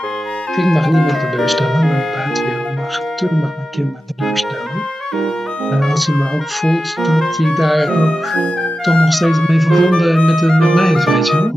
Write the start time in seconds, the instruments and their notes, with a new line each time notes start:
Already playing: flute C6
0.03 bassoon G#2, oboe G#4
0.25 flute A#5
0.47 french horn C4, clarinet F4, oboe C5, flute G#5
0.83 flute G5
0.93 french horn C4, clarinet F4, oboe C5, flute F5
1.15 flute D#5
1.37 bassoon G2, french horn A#3, clarinet D#4, oboe A#4, flute D5
1.60 flute D#5
1.83 bassoon G#2, french horn C4, clarinet D#4, oboe G#4, flute F5
2.18 flute G5
2.28 bassoon A#2, french horn A#3, clarinet D4, flute G#5
2.65 flute F5
2.76 bassoon D#3, oboe A#4, flute F5
3.23 french horn G3, clarinet D#4, flute D#5
3.73 french horn G3, clarinet D#4
4.19 bassoon G#2, french horn G#3, clarinet D#4, oboe G#4, flute G#5
4.43 oboe A#4, flute A#5
4.66 oboe C5, flute C6
5.00 oboe C#5, flute C#6
5.12 bassoon A#2, french horn G3, clarinet D#4, oboe A#4, flute A#5
5.47 oboe D#5, flute D#6
5.59 bassoon G#2, french horn G#3, clarinet C4
5.81 oboe C#5, flute C#6
6.05 oboe C5, flute C6
6.39 oboe A#4, flute A#5
6.50 oboe G#4, flute G#5
6.97 bassoon A#2, french horn F3, clarinet A#3, oboe A#4, flute A#5
7.20 oboe C5, flute C6
7.43 oboe C#5, flute C#6
7.76 oboe F5, flute F6
7.87 bassoon C3, french horn F3, clarinet A3, oboe D#5, flute D#6
8.23 oboe G#5, flute G#6
8.34 bassoon A#2, french horn F3, clarinet C#4
8.56 oboe G5, flute G6
8.79 oboe F5, flute F6
9.13 oboe D#5, flute D#6
9.24 oboe C#5, flute C#6
9.70 bassoon G#2, french horn F3, clarinet F4, oboe C5, flute C6
9.92 oboe D5, flute D6
10.15 oboe D#5, flute D#6
10.49 oboe F5, flute F6
10.60 bassoon A#2, french horn F3, clarinet F4, oboe D5, flute D6
10.95 oboe F5, flute F6
11.06 bassoon A#2, french horn G#3, clarinet D4, oboe D5, flute D6
11.28 oboe D#5, flute D#6
11.49 flute F6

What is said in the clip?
ik mag niemand teleurstellen, maar de buitenwereld mag, natuurlijk mag mijn kind mij teleurstellen. Eh, als hij maar ook voelt dat hij daar ook toch nog steeds mee verbonden met, de, met mij is, weet je wel.